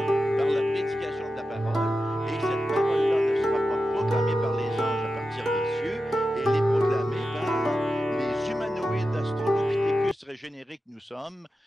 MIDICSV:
0, 0, Header, 1, 3, 480
1, 0, Start_track
1, 0, Key_signature, 2, "major"
1, 0, Tempo, 671141
1, 46, Time_signature, 4, 2, 24, 8
1, 7233, End_track
2, 0, Start_track
2, 0, Title_t, "Santur"
2, 0, Program_c, 0, 15
2, 0, Note_on_c, 0, 69, 53
2, 57, Note_on_c, 0, 67, 65
2, 1249, Note_on_c, 0, 64, 80
2, 1736, Note_on_c, 0, 66, 80
2, 1778, Note_off_c, 0, 67, 0
2, 1922, Note_off_c, 0, 69, 0
2, 1925, Note_on_c, 0, 69, 64
2, 1974, Note_on_c, 0, 67, 77
2, 2017, Note_off_c, 0, 66, 0
2, 2454, Note_off_c, 0, 69, 0
2, 2457, Note_on_c, 0, 69, 85
2, 2938, Note_on_c, 0, 70, 82
2, 2981, Note_off_c, 0, 69, 0
2, 3421, Note_on_c, 0, 69, 86
2, 3464, Note_off_c, 0, 70, 0
2, 3736, Note_off_c, 0, 64, 0
2, 3903, Note_on_c, 0, 70, 87
2, 3946, Note_off_c, 0, 69, 0
2, 4220, Note_off_c, 0, 67, 0
2, 4380, Note_on_c, 0, 69, 87
2, 4422, Note_off_c, 0, 70, 0
2, 4618, Note_on_c, 0, 67, 81
2, 4868, Note_on_c, 0, 66, 68
2, 4911, Note_off_c, 0, 67, 0
2, 5302, Note_off_c, 0, 66, 0
2, 5305, Note_on_c, 0, 66, 54
2, 5343, Note_on_c, 0, 64, 75
2, 5472, Note_on_c, 0, 62, 62
2, 6309, Note_off_c, 0, 66, 0
2, 6312, Note_on_c, 0, 66, 68
2, 6472, Note_off_c, 0, 69, 0
2, 6716, Note_on_c, 0, 69, 50
2, 6769, Note_on_c, 0, 67, 73
2, 6812, Note_off_c, 0, 66, 0
2, 7233, Note_off_c, 0, 62, 0
2, 7233, Note_off_c, 0, 64, 0
2, 7233, Note_off_c, 0, 67, 0
2, 7233, Note_off_c, 0, 69, 0
2, 7233, End_track
3, 0, Start_track
3, 0, Title_t, "Tanpura"
3, 0, Program_c, 1, 104
3, 0, Note_on_c, 1, 38, 49
3, 0, Note_on_c, 1, 45, 52
3, 0, Note_on_c, 1, 50, 54
3, 224, Note_off_c, 1, 50, 0
3, 224, Note_on_c, 1, 50, 50
3, 658, Note_off_c, 1, 38, 0
3, 661, Note_on_c, 1, 38, 51
3, 1102, Note_off_c, 1, 45, 0
3, 1105, Note_on_c, 1, 45, 48
3, 1538, Note_off_c, 1, 50, 0
3, 1538, Note_on_c, 1, 50, 51
3, 1980, Note_off_c, 1, 50, 0
3, 1980, Note_on_c, 1, 50, 53
3, 2412, Note_off_c, 1, 38, 0
3, 2415, Note_on_c, 1, 38, 60
3, 2855, Note_off_c, 1, 45, 0
3, 2858, Note_on_c, 1, 45, 57
3, 3294, Note_off_c, 1, 50, 0
3, 3294, Note_on_c, 1, 50, 51
3, 3735, Note_off_c, 1, 50, 0
3, 3735, Note_on_c, 1, 50, 53
3, 4167, Note_off_c, 1, 38, 0
3, 4170, Note_on_c, 1, 38, 55
3, 4598, Note_off_c, 1, 45, 0
3, 4600, Note_on_c, 1, 45, 57
3, 5052, Note_off_c, 1, 50, 0
3, 5052, Note_on_c, 1, 50, 54
3, 5472, Note_off_c, 1, 50, 0
3, 5472, Note_on_c, 1, 50, 52
3, 5905, Note_off_c, 1, 38, 0
3, 5908, Note_on_c, 1, 38, 48
3, 6338, Note_off_c, 1, 45, 0
3, 6341, Note_on_c, 1, 45, 53
3, 6774, Note_off_c, 1, 50, 0
3, 6774, Note_on_c, 1, 50, 53
3, 7203, Note_off_c, 1, 50, 0
3, 7203, Note_on_c, 1, 50, 58
3, 7233, Note_off_c, 1, 38, 0
3, 7233, Note_off_c, 1, 45, 0
3, 7233, Note_off_c, 1, 50, 0
3, 7233, End_track
0, 0, End_of_file